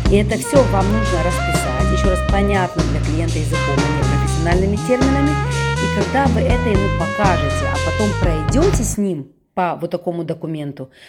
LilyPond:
<<
  \new Staff \with { instrumentName = "Trumpet" } { \time 9/8 \key c \phrygian \tempo 4. = 81 r8. bes'4 des''8 c''8 f''8 ees''4~ ees''16~ | ees''4~ ees''16 r4 r16 c''8 bes'8 aes'8 g'8 | r8 gis'4~ gis'16. b'32 bes'8 b'8 bes'8 r8 b'8 | c''8 des''8 ees''8. des''16 c''8. bes'16 aes'4 r8 | }
  \new Staff \with { instrumentName = "Analog synth bass" } { \clef bass \time 9/8 \key c \phrygian c,8 c16 r16 bes,,4. c,4 c,4 | c,8 c16 r16 bes,,4. c,4 c,4 | e,8 e16 r16 des,4. e,4 e,4 | aes,,8 aes,16 r16 f,,4. aes,,4 aes,,4 | }
  \new DrumStaff \with { instrumentName = "Drums" } \drummode { \time 9/8 <hh bd>8 hh8 <hh sn>8 <hh sn>8 <hh sn>8 <hh sn>8 <hh sn>8 hh8 <hh bd>8 | <hh bd>8 hh8 <hh sn>8 <hh sn>8 hh8 <hh sn>8 <hh sn>8 <hh sn>8 hh8 | <hh bd>8 hh8 <hh sn>8 hh8 hh8 hh8 <hh sn>8 <hh sn>8 <hh bd>8 | <hh bd>8 hh8 <hh sn>8 <hh sn>8 hh8 hh8 bd8 bd16 sn16 bd8 | }
>>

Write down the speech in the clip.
И это все вам нужно расписать, еще раз понятным для клиента языком, а не профессиональными терминами. И когда вы это ему покажете, а потом пройдете с ним по вот такому документу,